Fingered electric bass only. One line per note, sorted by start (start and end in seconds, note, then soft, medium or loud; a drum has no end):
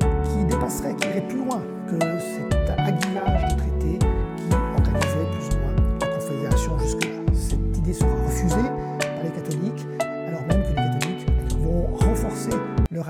0.01 0.61 D2 medium
0.78 muted fingered electric bass stroke soft
2.51 2.72 D2 medium
2.78 2.96 D3 loud
3.28 3.46 D2 medium
3.51 3.90 C#2 medium
4.01 4.22 F#1 medium
4.51 muted fingered electric bass stroke soft
4.78 5.35 F#2 medium
5.51 5.90 F#1 medium
6.51 6.90 A1 medium
7.28 7.46 F#1 medium
7.51 7.90 F#1 medium
8.01 8.61 B1 loud
8.78 muted fingered electric bass stroke soft
10.51 10.72 B1 medium
10.78 10.96 B2 medium
11.28 11.46 B1 medium
11.51 11.90 E1 medium
12.01 12.22 A1 medium
12.51 muted fingered electric bass stroke soft
12.78 12.86 A2 medium